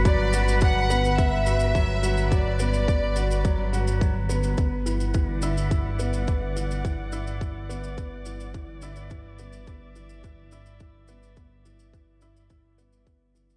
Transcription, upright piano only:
\new Staff \with { instrumentName = "Upright piano" } { \time 4/4 \key g \major \tempo 4 = 106 fis8 fis'8 fis8 b8 b8 fis'8 fis8 fis'8 | fis8 b8 b8 fis'8 fis8 fis'8 fis8 b8 | b8 e8 e8 e'8 e8 b8 b8 e8 | e8 e'8 e8 b8 b8 e8 e8 e'8 |
e8 b8 b8 e8 e8 e'8 e8 b8 | b8 e8 e8 e'8 e8 b8 b8 e8 | }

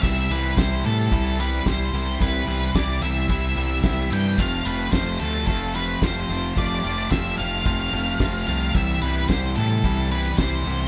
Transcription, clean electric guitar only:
\new Staff \with { instrumentName = "Clean electric guitar" } { \clef bass \time 4/4 \key c \major \tempo 4 = 110 <c e g b e'>8 <c e g b e'>8 <c e g b e'>8 <c e g b e'>8 <c e g b e'>8 <c e g b e'>8 <c e g b e'>8 <c e g b e'>8 | <c e g b e'>8 <c e g b e'>8 <c e g b e'>8 <c e g b e'>8 <c e g b e'>8 <c e g b e'>8 <c e g b e'>8 <c e g b e'>8 | <f, c f a c' f'>8 <f, c f a c' f'>8 <f, c f a c' f'>8 <f, c f a c' f'>8 <f, c f a c' f'>8 <f, c f a c' f'>8 <f, c f a c' f'>8 <f, c f a c' f'>8 | <f, c f a c' f'>8 <f, c f a c' f'>8 <f, c f a c' f'>8 <f, c f a c' f'>8 <f, c f a c' f'>8 <f, c f a c' f'>8 <f, c f a c' f'>8 <f, c f a c' f'>8 |
<c e g b e'>8 <c e g b e'>8 <c e g b e'>8 <c e g b e'>8 <c e g b e'>8 <c e g b e'>8 <c e g b e'>8 <c e g b e'>8 | }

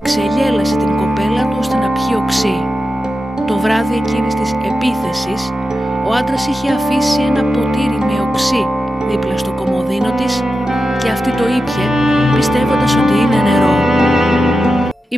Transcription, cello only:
\new Staff \with { instrumentName = "Cello" } { \clef bass \time 5/8 \key a \minor \tempo 4 = 91 d,2~ d,8 | c,2~ c,8 | d,2~ d,8 | c,2~ c,8 |
d,2~ d,8 | c,2~ c,8 | c,2~ c,8 | d,2~ d,8 |
e,2~ e,8 | }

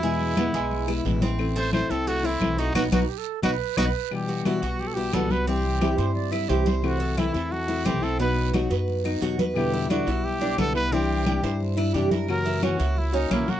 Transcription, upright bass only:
\new Staff \with { instrumentName = "Upright bass" } { \clef bass \time 4/4 \key e \minor \tempo 4 = 176 e,4. b,,4. a,,4~ | a,,4. c,4. b,,4 | b,,8 b,,8 r4 b,,8 r8 b,,8 r8 | r4. b,,4. c,4~ |
c,4. g,4. c,4~ | c,4. e,4. b,,4~ | b,,4. fis,4. e,4~ | e,4. b,,4. c,4~ |
c,4. g,4. r4 | r4. cis,4. b,,4 | }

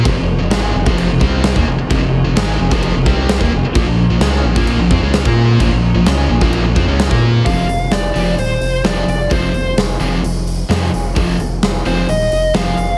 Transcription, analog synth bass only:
\new Staff \with { instrumentName = "Analog synth bass" } { \clef bass \time 4/4 \key bes \major \tempo 4 = 130 f,,16 f,,8 f,,16 aes,,8 f,,16 f,,8 f,,16 c,8. ees,16 f,,16 f,,16 | f,,16 f,,8 f,,16 aes,,8 f,,16 f,,8 f,,16 c,8. ees,16 f,,16 f,,16 | bes,,16 bes,,8 bes,,16 des,8 bes,,16 bes,,8 bes,,16 f,16 des,8 bes,8. | bes,,16 bes,,8 bes,,16 des,8 bes,,16 bes,,8 bes,,16 f,16 des,8 bes,8. |
f,,8 f,,8 f,,8 f,,8 ees,,8 f,,8 f,,8 f,,8 | f,,8 f,,8 f,,8 f,,8 f,,4 f,8 f,,8 | f,,8 f,,8 f,,8 f,,8 ees,,8 f,,8 f,,8 f,,8 | }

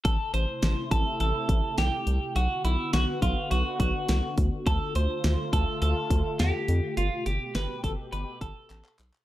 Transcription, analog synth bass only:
\new Staff \with { instrumentName = "Analog synth bass" } { \clef bass \time 4/4 \key a \minor \tempo 4 = 104 a,,16 r16 a,,16 r16 a,,16 r16 a,,16 r16 a,,16 r16 a,,16 r16 b,,16 r16 c,16 r16 | b,,16 r16 b,,16 r16 b,,16 r16 b,,16 r16 b,,16 r16 b,,16 r16 c,16 r16 d,16 r16 | d,16 r16 d,16 r16 d,16 r16 d,16 r16 d,16 r16 d,16 r16 e,16 r16 f,16 r16 | g,,16 r16 g,,16 r16 g,,16 r16 g,,16 r16 g,,16 r16 g,,16 r16 a,,16 r16 b,,16 r16 | }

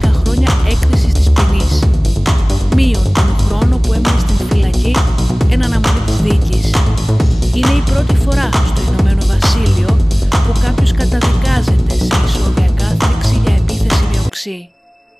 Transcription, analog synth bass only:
\new Staff \with { instrumentName = "Analog synth bass" } { \clef bass \time 4/4 \key b \minor \tempo 4 = 134 r16 d,16 d,16 d,16 r16 d,16 d,,16 d,16 r16 d,16 d,16 d,16 r16 d,16 d,16 d,16 | r16 g,,16 g,,16 g,,16 r16 g,,16 g,16 g,,16 r16 g,,16 g,,16 g,,16 r16 g,,16 g,,16 g,,16 | r16 b,,16 b,,16 b,,16 r16 b,,16 fis,,16 b,,16 r16 b,,16 b,,16 b,,16 r16 b,,16 b,,16 b,,16 | r16 a,,16 a,,16 a,,16 r16 a,,16 a,16 a,,16 r16 a,,16 a,,16 a,,16 r16 a,16 a,,16 a,16 |
r16 b,,16 b,,16 b,,16 r16 b,,16 fis,,16 b,,16 r16 b,,16 b,,16 b,,16 r16 b,,16 b,,16 b,,16 | r16 g,,16 g,,16 g,,16 r16 g,,16 g,16 g,,16 r16 g,,16 g,,16 g,,16 r16 g,,16 g,,16 g,,16 | r16 b,,16 b,,16 b,,16 r16 b,,16 fis,,16 b,,16 r16 b,,16 b,,16 b,,16 r16 b,,16 b,,16 b,,16 | r16 a,,16 a,,16 a,,16 r16 a,,16 a,16 a,,16 r16 a,,16 a,,16 a,,16 r16 a,,16 a,,16 a,,16 | }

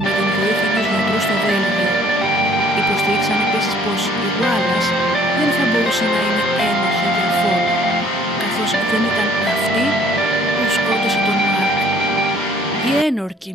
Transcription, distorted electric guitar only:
\new Staff \with { instrumentName = "Distorted electric guitar" } { \time 3/4 \key g \dorian \tempo 4 = 83 <g, d g bes d'>8 <d g bes d'>16 <g bes d'>16 <g, d g bes d'>8 <d g bes d'>16 <g bes d'>16 <d g bes d'>8 <d g bes d'>16 <g bes d'>16 | <g, d g bes d'>8 <d g bes d'>16 <g bes d'>16 <g, d g bes d'>8 <d g bes d'>16 <g bes d'>16 <d g bes d'>8 <d g bes d'>16 <g bes d'>16 | <f, c f a c'>8 <c f a c'>16 <f a c'>16 <f, c f a c'>8 <c f a c'>16 <f a c'>16 <c f a c'>8 <c f a c'>16 <f a c'>16 | <f, c f a c'>8 <c f a c'>16 <f a c'>16 <f, c f a c'>8 <c f a c'>16 <f a c'>16 <c f a c'>8 <c f a c'>16 <f a c'>16 |
<g, d g bes d'>8 <d g bes d'>16 <g bes d'>16 <g, d g bes d'>8 <d g bes d'>16 <g bes d'>16 <d g bes d'>8 <d g bes d'>16 <g bes d'>16 | <g, d g bes d'>8 <d g bes d'>16 <g bes d'>16 <g, d g bes d'>8 <d g bes d'>16 <g bes d'>16 <d g bes d'>8 <d g bes d'>16 <g bes d'>16 | }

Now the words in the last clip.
με την βοήθεια ενός γιατρού στο Βέλγιο. Υποστήριξαν επίσης πως η Γουάλας δεν θα μπορούσε να είναι ένοχη για φόνο, καθώς δεν ήταν αυτή που σκότωσε τον Μάρκ. Οι ένορκοι